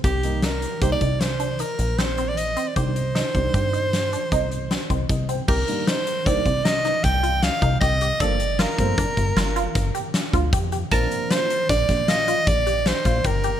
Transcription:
<<
  \new Staff \with { instrumentName = "Soprano saxophone" } { \time 7/4 \key c \dorian \tempo 4 = 154 g'4 bes'4 c''16 d''8. c''4 bes'4 c''8. d''16 ees''8. d''16 | c''1. r4 | bes'4 c''4 d''4 ees''4 g''4 f''4 ees''4 | d''4 bes'1 r2 |
bes'4 c''4 d''4 ees''4 d''4 c''4 bes'4 | }
  \new Staff \with { instrumentName = "Synth arpeggio sound" } { \time 7/4 \key c \dorian g'4 ees'4 g'8 ees'4 d'8 ees'4 c'8 c'4 c'8 | g'4 ees'4 g'8 ees'4 d'8 ees'4 c'8 c'4 c'8 | g'4 ees'4 c'4 ees'8 ees'4 f'4 ees'8 g'8 g'8 | a'4 f'4 d'4 f'8 f'4 g'4 f'8 g'8 g'8 |
a''4 f'4 d'4 f'8 f'4 g'4 f'8 g'8 g'8 | }
  \new Staff \with { instrumentName = "Grand piano" } { \time 7/4 \key c \dorian r8 <ees g bes ees'>8 r4 <ees g bes ees'>8 r1 r8 | <ees g c' d'>8 r4 <ees g c' d'>4. r2. ees''8 g''8 | r8 <ees g bes d'>8 r4 <ees g bes d'>8 r1 r8 | <f a bes d'>8 r4 <f a bes c'>8 r1 r4 |
<f bes c' d'>4. r1 r4. | }
  \new Staff \with { instrumentName = "Analog synth bass" } { \clef bass \time 7/4 \key c \dorian c,2 c,8 c,2 bes,,2~ bes,,8 | c,4. c,8 g,2 c,4. c,8 c,4 | c,8 r4. c,8 c,4. c,4. c,8 c,4 | g,,4. g,,8 g,,16 r16 g,,8 g,,4 g,,8 r4 d,8 f,4 |
bes,,8 r4. bes,,8 bes,,4. bes,,4. bes,,8 g,,4 | }
  \new DrumStaff \with { instrumentName = "Drums" } \drummode { \time 7/4 <hh bd>8 hh8 <hh sn>8 hh8 <hh bd>8 <hh bd>8 <hh sn>8 hh8 hh8 hh8 <hh sn>8 hh8 hh8 hh8 | <hh bd>8 hh8 <hh sn>8 <hh bd>8 <hh bd>8 hh8 <hh sn>8 hh8 <hh bd>8 hh8 <hh sn>8 <hh bd>8 <hh bd>8 hh8 | <cymc bd>8 hh8 <hh sn>8 hh8 <hh bd>8 <hh bd>8 <hh sn>8 <hh sn>8 <hh bd sn>8 hh8 <hh sn>8 <hh bd>8 <hh bd sn>8 hh8 | <hh bd>8 hh8 <hh sn>8 <hh bd>8 <hh bd>8 <hh bd>8 <hh sn>8 hh8 <hh bd sn>8 hh8 <hh sn>8 <hh bd>8 <hh bd>8 hh8 |
<hh bd>8 hh8 <hh sn>8 hh8 <hh bd sn>8 <hh bd sn>8 <hh sn>8 hh8 <hh bd>8 hh8 <hh sn>8 <hh bd sn>8 <hh bd>8 hh8 | }
>>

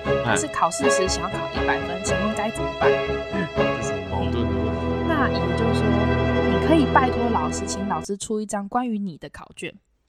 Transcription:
<<
  \new Staff \with { instrumentName = "Violin section" } { \time 4/4 \key cis \dorian \tempo 4 = 60 e''1 | e''1 | }
  \new Staff \with { instrumentName = "Viola section" } { \time 4/4 \key cis \dorian gis'16 gis'16 r16 gis'16 gis'16 gis'16 gis'16 gis'16 gis'16 gis'16 gis'16 gis'16 gis'16 gis'16 gis'16 gis'16 | g'1 | }
  \new Staff \with { instrumentName = "Violin section" } { \time 4/4 \key cis \dorian cis''16 gis'16 r16 cis''16 gis'16 e'16 cis''16 gis'16 cis''16 gis'16 e'16 cis''16 gis'16 e'16 cis''16 gis'16 | b'1 | }
  \new Staff \with { instrumentName = "Cello section" } { \clef bass \time 4/4 \key cis \dorian cis,16 cis,16 r16 cis,16 cis,16 cis,16 cis,16 cis,16 cis,16 cis,16 cis,16 cis,16 cis,16 cis,16 cis,16 cis,16 | e,1 | }
  \new Staff \with { instrumentName = "Double bass section" } { \clef bass \time 4/4 \key cis \dorian cis,16 r8. cis,16 r16 cis,16 r16 cis,16 r16 cis,16 r16 cis,16 r16 cis,16 r16 | e,,1 | }
>>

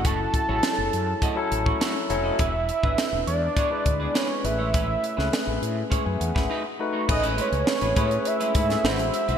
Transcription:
<<
  \new Staff \with { instrumentName = "Analog synth lead" } { \time 4/4 \key a \lydian \tempo 4 = 102 a''2. r4 | e''4. d''4. cis''8 e''8~ | e''4. r2 r8 | dis''8 cis''4. e''4. e''8 | }
  \new Staff \with { instrumentName = "Clean electric guitar" } { \time 4/4 \key a \lydian <a e' fis' cis''>16 r8 <a e' fis' cis''>16 r4 <a e' fis' dis''>16 r8 <a e' fis' cis''>16 <a e' fis' cis''>16 r8 <a e' fis' dis''>16 | <b d' gis' b'>16 r8 <b d' gis' b'>16 r4 <b d' gis' cis''>16 r8 <b d' gis' b'>16 <b d' gis' b'>16 r8 <gis cis' e' cis''>16 | <gis cis' e' b'>16 r8 <gis cis' e' b'>16 r4 <gis cis' e' cis''>16 r8 <gis cis' e' b'>16 <a dis' fis' b'>16 r8 <a dis' fis' cis''>16 | r16 <gis cis' e' b'>16 <gis cis' e' b'>16 r8 <gis cis' e' b'>16 <gis cis' e' b'>16 r8 <gis cis' e' b'>16 <gis cis' e' b'>16 r16 <gis bis fis' b'>16 r8 <gis bis fis' b'>16 | }
  \new Staff \with { instrumentName = "Tine electric piano" } { \time 4/4 \key a \lydian <fis cis' e' a'>8 r16 <fis cis' e' gis' a'>4 r8 <fis cis' e' a'>4 r16 <fis cis' e' a'>8 | r8. <gis d' e' b'>4 r8 <gis d' e' b'>4 r16 <a cis' gis' b'>8~ | <a cis' gis' b'>8 r16 <a cis' gis' b'>4 r16 <gis' e''>16 <b' gis''>16 <a' fis''>16 <gis' e''>8 r16 <a dis' fis' b'>8 | <a cis' gis' b'>4 r8 <a cis' gis' b'>4 r16 <a cis' gis' cis''>16 <gis e' fis' bis'>8. r16 | }
  \new Staff \with { instrumentName = "Fretless electric bass" } { \clef bass \time 4/4 \key a \lydian fis,,8. a,,16 r16 fis,,16 fis,8 r8 a,,8 r8 f,,8 | e,,8. gis,,16 r16 e,,16 e,8 r8 d,8 r8 a,,8~ | a,,8. cis,16 r16 a,,16 a,8 r16 fis,16 e,16 gis,,16 r4 | a,,8. cis,16 r16 a,,16 a,8 r8 gis,8 gis,,16 a,,16 r16 b,,16 | }
  \new DrumStaff \with { instrumentName = "Drums" } \drummode { \time 4/4 <hh bd>8 <hh bd>8 <hh sn>8 hh8 <hh bd>8 hh16 bd16 <hh sn>8 hh8 | <hh bd>8 hh16 bd16 <hh sn>8 hh8 <hh bd>8 <hh bd>8 <hh sn>8 hh8 | <hh bd>8 hh16 sn16 <hh sn>8 hh8 <hh bd>8 hh16 <bd sn>16 r4 | <cymc bd>16 hh16 hh16 hh16 sn16 hh16 <hh bd>16 hh16 hh16 hh16 <hh bd>16 <hh sn>16 sn16 hh16 hh16 hh16 | }
>>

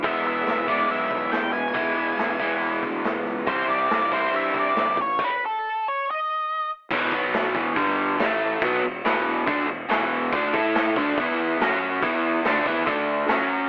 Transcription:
<<
  \new Staff \with { instrumentName = "Lead electric guitar" } { \time 4/4 \key e \mixolydian \tempo 4 = 140 e''8 e''4 d''8 e''4 g''8 gis''8~ | gis''2~ gis''8 r4. | c''8 d''4 c''8 e''8 d''4 cis''8 | b'8 a'4 cis''8 dis''4. r8 |
r1 | r1 | r1 | r1 | }
  \new Staff \with { instrumentName = "Overdriven electric guitar" } { \clef bass \time 4/4 \key e \mixolydian <e gis b e'>4. <e gis b e'>2~ <e gis b e'>8 | <e gis b e'>4. <e gis b e'>2~ <e gis b e'>8 | <c e g c' e'>4. <c e g c' e'>2 r8 | r1 |
<e, b, e>8 <b, fis b>4 <e, b, e>8 <g, d g>4 <a, e a>4 | <b, fis b>8 <e, b,>8 <e, b, e>4 <d a d'>8 <e, b,>8 <e, b, e>4 | <d a d'>8 <a e' a'>4 <d a d'>8 <e b e'>4 <fis cis' fis'>4 | <e b e'>4 <d a d'>8 <e b e'>8 <d a d'>4 <fis cis' fis'>4 | }
  \new Staff \with { instrumentName = "Fingered electric bass" } { \clef bass \time 4/4 \key e \mixolydian e,,8 e,,8 e,,4 b,,4 e,8 e,,8 | e,,8 e,,8 e,,8 e,,8 e,,8 d,8 e,,8 cis,8 | c,8 c,8 c,4 g,4 g,,8 a,,8 | r1 |
e,,8 b,,4 e,,8 g,,4 a,,4 | b,,8 e,,8 e,,4 d,8 e,,8 e,,4 | d,8 a,4 d,8 e,4 fis,4 | e,4 d,8 e,8 d,4 fis,4 | }
  \new DrumStaff \with { instrumentName = "Drums" } \drummode { \time 4/4 <hho bd>8 hho8 <hho sn>8 <hho bd>8 hho8 <hho bd>8 <hho sn>8 hho8 | <hho bd>8 hho8 <hho sn>8 <hho bd>8 hho8 <hho bd>8 <hho sn>8 hho8 | <hho bd>8 hho8 <hho sn>8 <hho bd>8 hho8 <hho bd>8 <hho sn>8 <hho bd>8 | <cymc bd>4 r4 r4 r4 |
<cymc bd>8 bd8 <cymc sn>8 bd8 <cymc bd>16 sn8. <cymc sn>4 | <cymc bd>4 <cymc sn>8 sn8 <cymc bd>16 sn8. <cymc sn>4 | <cymc bd>8 bd8 <cymc sn>8 <bd sn>8 <cymc bd>16 sn8. <cymc sn>4 | <cymc bd>4 <cymc sn>8 bd8 <cymc bd>4 <cymc sn>4 | }
>>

